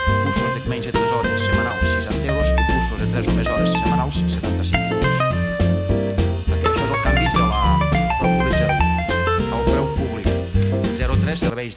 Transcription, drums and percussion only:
0.07 ride medium
0.36 snare medium
0.36 hi-hat pedal medium
0.36 ride medium
0.65 ride medium
0.94 snare medium
0.94 hi-hat pedal medium
0.94 ride medium
1.12 ride soft
1.23 ride medium
1.52 snare medium
1.52 hi-hat pedal medium
1.52 ride medium
1.81 ride medium
2.10 snare medium
2.10 hi-hat pedal medium
2.10 ride medium
2.40 ride medium
2.69 snare medium
2.69 hi-hat pedal medium
2.69 ride medium
2.86 ride medium
2.98 ride medium
3.27 snare medium
3.27 hi-hat pedal medium
3.27 ride medium
3.45 ride medium
3.56 ride medium
3.85 snare medium
3.85 hi-hat pedal medium
3.85 ride medium
4.03 ride soft
4.14 ride medium
4.32 snare soft
4.43 snare medium
4.43 hi-hat pedal medium
4.43 ride medium
4.61 ride soft
4.72 ride medium
5.01 snare medium
5.01 hi-hat pedal medium
5.01 ride medium
5.19 ride medium
5.31 ride medium
5.60 snare medium
5.60 hi-hat pedal medium
5.60 ride medium
5.89 ride medium
6.18 snare medium
6.18 hi-hat pedal medium
6.18 ride medium
6.36 ride medium
6.47 ride medium
6.65 snare soft
6.76 snare medium
6.76 hi-hat pedal medium
6.76 ride medium
6.94 ride medium
7.05 ride medium
7.34 snare medium
7.34 hi-hat pedal medium
7.34 ride medium
7.52 ride medium
7.62 ride medium
7.92 snare medium
7.92 hi-hat pedal medium
7.92 ride medium
8.10 ride medium
8.21 ride medium
8.50 snare medium
8.50 hi-hat pedal medium
8.50 ride medium
8.79 ride medium
9.09 snare medium
9.09 hi-hat pedal medium
9.09 ride medium
9.27 ride medium
9.38 ride medium
9.67 snare medium
9.67 hi-hat pedal medium
9.67 ride medium
9.85 ride medium
9.97 ride medium
10.26 snare medium
10.26 hi-hat pedal medium
10.26 ride medium
10.44 ride medium
10.55 ride medium
10.84 snare medium
10.84 hi-hat pedal medium
10.84 ride medium
11.02 kick medium
11.02 ride medium
11.13 ride medium
11.42 snare medium
11.42 hi-hat pedal medium
11.42 ride medium

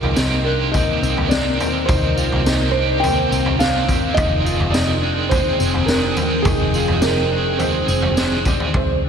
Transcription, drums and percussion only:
0.03 floor tom medium
0.16 snare loud
0.16 tambourine medium
0.74 kick medium
0.74 floor tom medium
0.74 tambourine medium
1.03 tambourine medium
1.17 floor tom medium
1.31 snare loud
1.31 tambourine medium
1.60 floor tom medium
1.60 tambourine medium
1.89 kick loud
1.89 floor tom loud
1.89 tambourine medium
2.18 tambourine medium
2.32 floor tom medium
2.46 snare loud
2.46 tambourine loud
3.04 floor tom medium
3.04 tambourine medium
3.32 tambourine medium
3.46 floor tom medium
3.60 snare loud
3.60 tambourine medium
3.89 kick medium
3.89 floor tom medium
3.89 tambourine medium
4.17 kick loud
4.17 floor tom loud
4.17 tambourine medium
4.46 tambourine medium
4.60 floor tom medium
4.74 snare loud
4.74 tambourine loud
5.31 kick loud
5.31 floor tom medium
5.31 tambourine medium
5.60 tambourine medium
5.74 floor tom medium
5.88 snare loud
5.88 tambourine medium
6.17 floor tom medium
6.17 tambourine medium
6.45 kick loud
6.45 floor tom loud
6.45 tambourine medium
6.74 tambourine medium
6.88 floor tom medium
7.02 snare loud
7.02 tambourine loud
7.60 floor tom medium
7.60 tambourine medium
7.88 tambourine medium
8.02 floor tom medium
8.17 snare loud
8.17 tambourine medium
8.45 kick medium
8.45 floor tom medium
8.45 tambourine medium
8.60 floor tom medium
8.74 kick medium
8.74 floor tom medium

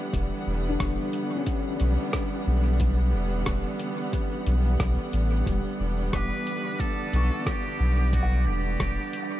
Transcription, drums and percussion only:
0.13 kick loud
0.13 closed hi-hat medium
0.80 kick loud
0.80 cross-stick medium
0.80 closed hi-hat medium
1.13 closed hi-hat soft
1.47 kick loud
1.47 closed hi-hat medium
1.80 closed hi-hat soft
2.13 kick loud
2.13 cross-stick medium
2.13 closed hi-hat medium
2.80 kick loud
2.80 closed hi-hat medium
3.46 kick loud
3.46 cross-stick medium
3.46 closed hi-hat medium
3.80 closed hi-hat soft
4.13 kick loud
4.13 closed hi-hat medium
4.47 closed hi-hat soft
4.80 kick loud
4.80 cross-stick medium
4.80 closed hi-hat soft
5.13 closed hi-hat soft
5.46 kick loud
5.46 closed hi-hat medium
6.13 kick loud
6.13 cross-stick medium
6.13 closed hi-hat soft
6.47 closed hi-hat soft
6.80 kick loud
6.80 closed hi-hat soft
7.13 closed hi-hat soft
7.46 kick loud
7.46 cross-stick medium
7.46 closed hi-hat soft
8.13 kick loud
8.13 closed hi-hat soft
8.80 kick loud
8.80 cross-stick medium
8.80 closed hi-hat medium
9.13 closed hi-hat soft

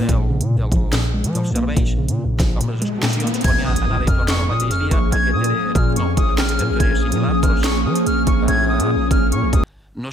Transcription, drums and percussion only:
0.09 kick loud
0.09 closed hi-hat medium
0.41 closed hi-hat medium
0.72 kick loud
0.72 closed hi-hat medium
0.93 snare loud
0.93 clap medium
0.93 closed hi-hat medium
1.24 closed hi-hat medium
1.35 closed hi-hat medium
1.56 closed hi-hat medium
1.77 kick loud
1.77 closed hi-hat medium
2.08 closed hi-hat medium
2.40 kick medium
2.40 snare medium
2.40 closed hi-hat medium
2.61 closed hi-hat medium
2.82 closed hi-hat medium
3.03 snare loud
3.03 clap medium
3.13 closed hi-hat medium
3.20 closed hi-hat medium
3.27 closed hi-hat medium
3.34 closed hi-hat medium
3.41 kick loud
3.41 closed hi-hat soft
3.41 crash loud
3.44 closed hi-hat medium
3.76 closed hi-hat medium
4.07 kick loud
4.07 closed hi-hat medium
4.28 snare loud
4.28 clap medium
4.28 closed hi-hat medium
4.60 closed hi-hat medium
4.71 closed hi-hat medium
4.91 kick medium
4.91 closed hi-hat medium
5.12 closed hi-hat medium
5.44 closed hi-hat medium
5.75 kick loud
5.75 closed hi-hat medium
5.96 closed hi-hat medium
6.17 kick medium
6.17 closed hi-hat medium
6.38 snare loud
6.38 clap medium
6.49 closed hi-hat medium
6.59 closed hi-hat medium
6.80 kick loud
6.80 closed hi-hat medium
7.12 closed hi-hat medium
7.43 kick loud
7.43 closed hi-hat medium
7.64 snare loud
7.64 clap loud
7.64 closed hi-hat medium
7.96 closed hi-hat medium
8.06 closed hi-hat medium
8.27 kick medium
8.27 closed hi-hat medium
8.48 closed hi-hat medium
8.80 closed hi-hat medium
9.11 kick loud
9.11 closed hi-hat medium
9.32 closed hi-hat medium
9.53 kick medium
9.53 closed hi-hat medium

